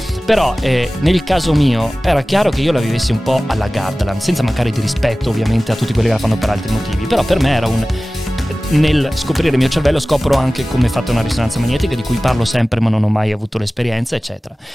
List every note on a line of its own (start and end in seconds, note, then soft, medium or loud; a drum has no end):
0.00 2.01 F#3 medium
0.00 2.01 F#4 medium
0.00 2.01 A4 medium
0.00 2.01 C#5 medium
0.09 0.18 F#2 loud
0.09 0.18 F#4 loud
0.09 kick loud
0.09 closed hi-hat medium
0.22 0.30 F#3 medium
0.22 closed hi-hat medium
0.34 0.43 F#1 medium
0.34 0.42 F#3 medium
0.34 open hi-hat loud
0.46 0.55 F#1 medium
0.46 0.55 F#3 medium
0.46 closed hi-hat medium
0.58 0.76 F#2 medium
0.58 0.67 C#4 loud
0.58 kick loud
0.58 snare loud
0.58 closed hi-hat medium
0.70 0.79 F#3 medium
0.70 closed hi-hat medium
0.82 0.92 F#1 medium
0.82 0.91 F#3 medium
0.82 open hi-hat loud
0.94 1.04 F#1 medium
0.94 1.95 C#4 medium
0.94 closed hi-hat medium
0.94 high tom medium
1.06 1.16 F#2 medium
1.06 kick loud
1.06 closed hi-hat medium
1.19 closed hi-hat medium
1.31 1.40 F#1 medium
1.31 kick medium
1.31 open hi-hat loud
1.44 1.53 F#1 medium
1.44 snare soft
1.44 closed hi-hat medium
1.44 high tom medium
1.56 1.65 F#2 loud
1.56 kick loud
1.56 snare loud
1.56 closed hi-hat medium
1.80 1.89 F#1 medium
1.80 open hi-hat loud
1.92 2.01 F#1 medium
1.92 closed hi-hat medium
2.04 2.13 C#2 loud
2.04 5.91 G#3 medium
2.04 5.91 C#4 medium
2.04 2.13 E4 loud
2.04 5.91 E4 medium
2.04 kick loud
2.04 closed hi-hat medium
2.16 2.25 G#3 medium
2.16 closed hi-hat medium
2.29 2.38 C#3 medium
2.29 2.38 G#3 medium
2.29 open hi-hat loud
2.41 2.50 C#3 medium
2.41 2.50 G#3 medium
2.41 closed hi-hat medium
2.52 2.71 C#2 medium
2.52 2.62 C#4 loud
2.52 kick loud
2.52 snare loud
2.52 closed hi-hat medium
2.65 2.74 G#3 medium
2.65 closed hi-hat medium
2.77 2.87 C#3 loud
2.77 2.86 G#3 medium
2.77 open hi-hat loud
2.90 2.99 C#3 medium
2.90 3.90 B3 loud
2.90 closed hi-hat medium
2.90 high tom medium
3.03 3.12 C#2 medium
3.03 kick loud
3.03 closed hi-hat medium
3.14 closed hi-hat medium
3.14 high tom medium
3.26 3.35 C#3 medium
3.26 open hi-hat loud
3.39 3.48 C#3 loud
3.39 closed hi-hat medium
3.39 high tom medium
3.51 3.69 C#2 loud
3.51 kick loud
3.51 snare loud
3.51 closed hi-hat medium
3.75 3.84 C#3 medium
3.75 open hi-hat loud
3.87 3.96 C#3 medium
3.87 closed hi-hat medium
3.99 4.09 C#2 loud
3.99 4.08 E4 loud
3.99 kick loud
3.99 closed hi-hat loud
4.12 4.20 G#3 medium
4.12 open hi-hat medium
4.24 4.33 C#3 medium
4.24 4.33 G#3 medium
4.24 open hi-hat loud
4.36 4.45 C#3 medium
4.36 4.45 G#3 medium
4.36 closed hi-hat medium
4.47 4.66 C#2 medium
4.47 4.57 F#4 medium
4.47 kick loud
4.47 snare loud
4.47 closed hi-hat medium
4.60 4.69 G#3 medium
4.60 closed hi-hat medium
4.72 4.82 C#3 medium
4.72 4.81 G#3 medium
4.72 open hi-hat loud
4.84 4.94 C#3 medium
4.84 5.85 G#4 loud
4.84 closed hi-hat medium
4.84 high tom medium
4.96 5.06 C#2 medium
4.96 kick loud
4.96 closed hi-hat medium
5.10 closed hi-hat medium
5.21 5.30 C#3 medium
5.21 kick medium
5.21 open hi-hat loud
5.34 5.43 C#3 medium
5.34 snare soft
5.34 closed hi-hat medium
5.34 high tom medium
5.46 5.55 C#2 loud
5.46 kick loud
5.46 snare loud
5.46 closed hi-hat medium
5.58 snare medium
5.58 closed hi-hat medium
5.70 5.79 C#3 loud
5.70 snare medium
5.70 open hi-hat loud
5.82 5.92 C#3 medium
5.82 snare medium
5.82 closed hi-hat medium
5.82 high tom soft
5.94 6.04 F#2 loud
5.94 9.81 F#3 medium
5.94 6.03 A3 medium
5.94 9.81 F#4 medium
5.94 6.03 A4 loud
5.94 9.81 A4 medium
5.94 9.81 C#5 medium
5.94 kick loud
5.94 closed hi-hat medium
5.94 crash loud
5.94 tambourine soft
6.07 6.16 C#4 medium
6.07 closed hi-hat medium
6.07 tambourine soft
6.19 6.28 F#1 medium
6.19 6.28 C#4 medium
6.19 open hi-hat loud
6.19 tambourine medium
6.31 6.40 F#1 medium
6.31 6.40 C#4 medium
6.31 closed hi-hat medium
6.31 high tom medium
6.31 tambourine soft
6.43 6.62 F#2 medium
6.43 6.52 F#3 medium
6.43 6.52 F#4 loud
6.43 kick loud
6.43 snare loud
6.43 clap loud
6.43 closed hi-hat medium
6.43 tambourine soft
6.55 6.64 C#4 medium
6.55 closed hi-hat medium
6.55 tambourine soft
6.68 6.77 F#1 medium
6.68 6.77 C#4 medium
6.68 open hi-hat loud
6.68 tambourine medium
6.80 6.89 F#1 medium
6.80 7.80 E3 medium
6.80 7.80 E4 loud
6.80 closed hi-hat medium
6.80 high tom medium
6.80 tambourine soft
6.93 7.02 F#2 loud
6.93 kick loud
6.93 closed hi-hat medium
6.93 tambourine soft
7.05 closed hi-hat medium
7.05 high tom medium
7.05 tambourine soft
7.17 7.26 F#1 medium
7.17 open hi-hat loud
7.17 tambourine medium
7.29 7.38 F#1 loud
7.29 closed hi-hat medium
7.29 tambourine soft
7.41 7.59 F#2 loud
7.41 kick loud
7.41 snare loud
7.41 clap loud
7.41 closed hi-hat medium
7.41 tambourine soft
7.53 closed hi-hat medium
7.53 tambourine soft
7.66 7.75 F#1 medium
7.66 open hi-hat loud
7.66 high tom medium
7.66 tambourine medium
7.78 7.87 F#1 medium
7.78 closed hi-hat medium
7.78 tambourine soft
7.90 7.99 F#2 loud
7.90 7.99 F#3 medium
7.90 7.99 F#4 loud
7.90 kick loud
7.90 closed hi-hat medium
7.90 tambourine soft
8.02 8.11 F#3 medium
8.02 closed hi-hat medium
8.02 tambourine soft
8.14 8.23 F#1 medium
8.14 8.23 F#3 medium
8.14 open hi-hat loud
8.14 tambourine medium
8.26 8.36 F#1 medium
8.26 8.35 F#3 medium
8.26 closed hi-hat medium
8.26 high tom medium
8.26 tambourine soft
8.38 8.56 F#2 medium
8.38 8.47 C#3 medium
8.38 8.47 C#4 loud
8.38 kick loud
8.38 snare loud
8.38 clap medium
8.38 closed hi-hat medium
8.38 tambourine soft
8.51 8.60 F#3 medium
8.51 closed hi-hat medium
8.51 tambourine soft
8.63 8.72 F#1 medium
8.63 8.72 F#3 medium
8.63 open hi-hat loud
8.63 tambourine medium
8.75 8.84 F#1 medium
8.75 9.75 C#3 medium
8.75 9.75 C#4 loud
8.75 closed hi-hat medium
8.75 high tom medium
8.75 tambourine soft
8.87 8.96 F#2 medium
8.87 kick loud
8.87 closed hi-hat medium
8.87 tambourine soft
9.00 closed hi-hat medium
9.00 tambourine soft
9.12 9.21 F#1 medium
9.12 kick medium
9.12 open hi-hat loud
9.12 tambourine medium
9.24 9.33 F#1 loud
9.24 snare soft
9.24 closed hi-hat medium
9.24 tambourine soft
9.36 9.45 F#2 loud
9.36 kick loud
9.36 snare loud
9.36 clap loud
9.36 closed hi-hat medium
9.36 tambourine soft
9.49 closed hi-hat medium
9.49 tambourine soft
9.60 9.70 F#1 loud
9.60 open hi-hat loud
9.60 tambourine medium
9.73 9.82 F#1 medium
9.73 closed hi-hat medium
9.73 tambourine soft
9.85 9.94 E2 medium
9.85 12.55 E3 medium
9.85 9.94 G#3 medium
9.85 12.55 E4 medium
9.85 12.55 G#4 medium
9.85 9.94 G#4 loud
9.85 12.55 B4 medium
9.85 kick loud
9.85 closed hi-hat medium
9.85 tambourine soft
9.96 10.06 B3 medium
9.96 closed hi-hat medium
9.96 tambourine soft
10.09 10.18 E1 medium
10.09 10.18 B3 medium
10.09 open hi-hat loud
10.09 tambourine medium
10.21 10.31 E1 medium
10.21 10.30 B3 medium
10.21 closed hi-hat medium
10.21 high tom medium
10.21 tambourine soft
10.33 10.52 E2 medium
10.33 10.42 E3 medium
10.33 10.42 E4 loud
10.33 kick loud
10.33 snare loud
10.33 clap loud
10.33 closed hi-hat medium
10.33 tambourine soft
10.46 10.55 B3 medium
10.46 closed hi-hat medium
10.46 tambourine soft
10.58 10.67 E1 medium
10.58 10.67 B3 medium
10.58 open hi-hat loud
10.58 tambourine medium
10.70 10.79 E1 medium
10.70 11.70 D3 medium
10.70 11.70 D4 loud
10.70 closed hi-hat medium
10.70 high tom medium
10.70 tambourine soft
10.81 10.91 E2 loud
10.81 kick loud
10.81 closed hi-hat medium
10.81 tambourine soft
10.95 closed hi-hat medium
10.95 high tom medium
10.95 tambourine soft
11.07 11.16 E1 loud
11.07 open hi-hat loud
11.07 tambourine medium
11.19 11.28 E1 loud
11.19 closed hi-hat medium
11.19 tambourine soft
11.31 11.49 E2 loud
11.31 kick loud
11.31 snare loud
11.31 clap loud
11.31 closed hi-hat medium
11.31 tambourine soft
11.43 closed hi-hat medium
11.43 tambourine soft
11.56 11.65 E1 medium
11.56 open hi-hat loud
11.56 high tom medium
11.56 tambourine medium
11.67 11.77 E1 medium
11.67 closed hi-hat medium
11.67 tambourine soft
11.80 11.89 E2 loud
11.80 11.89 E3 medium
11.80 11.89 E4 loud
11.80 kick loud
11.80 closed hi-hat medium
11.80 tambourine soft
11.92 12.01 E3 medium
11.92 closed hi-hat medium
11.92 tambourine soft
12.04 12.13 E1 medium
12.04 12.13 E3 medium
12.04 open hi-hat loud
12.04 tambourine medium
12.16 12.26 E1 medium
12.16 12.25 E3 medium
12.16 closed hi-hat medium
12.16 high tom medium
12.16 tambourine soft
12.28 12.47 E2 medium
12.28 12.37 C#3 medium
12.28 12.37 C#4 loud
12.28 kick loud
12.28 snare loud
12.28 clap medium
12.28 closed hi-hat medium
12.28 tambourine soft
12.41 12.50 E3 medium
12.41 closed hi-hat medium
12.41 tambourine soft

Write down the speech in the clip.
Però eh, nel caso mio era chiaro che io la vivessi un po' alla Gardaland, senza mancare di rispetto ovviamente a tutti quelli che la fanno per altri motivi, però per me era un nel scoprire il mio cervello scopro anche come è fatta una risonanza magnetica di cui parlo sempre ma non ho mai avuto l'esperienza eccetera.